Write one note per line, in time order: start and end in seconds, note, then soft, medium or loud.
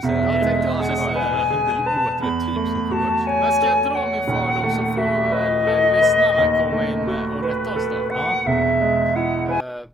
0.03 2.17 E1 medium
0.03 2.17 E2 medium
0.03 0.79 E5 medium
0.41 1.01 G#3 medium
0.80 1.37 G#4 medium
0.80 1.14 F#5 medium
1.15 1.72 B4 medium
1.15 1.88 G#5 loud
1.51 2.08 G#4 medium
1.86 2.22 B4 medium
1.86 2.20 A5 medium
2.21 4.25 E2 medium
2.21 2.93 B5 medium
2.56 3.12 A3 medium
2.92 3.47 F#4 medium
2.92 3.27 A5 medium
3.26 3.82 C#5 medium
3.26 3.96 G#5 loud
3.62 4.16 A4 medium
3.95 4.29 C#5 medium
3.95 4.99 F#5 loud
4.28 6.33 D#1 medium
4.28 6.34 D#2 medium
4.63 5.19 A3 medium
4.97 5.54 F#4 medium
4.97 5.34 E5 medium
5.32 5.88 B4 medium
5.32 7.15 D#5 loud
5.67 6.23 A4 medium
6.02 6.58 B4 medium
6.38 8.43 D#2 medium
6.72 7.28 A3 soft
7.07 7.62 F#4 medium
7.42 8.11 B4 medium
7.42 7.98 B4 medium
7.76 8.33 A4 medium
8.10 8.47 B4 medium
8.10 8.48 F#5 medium
8.46 9.60 E1 medium
8.46 9.60 E2 medium
8.46 9.17 E5 medium
8.81 9.35 G#3 medium
9.15 9.60 E4 medium
9.15 9.49 F#5 loud
9.49 9.60 B4 medium
9.49 9.60 G#5 loud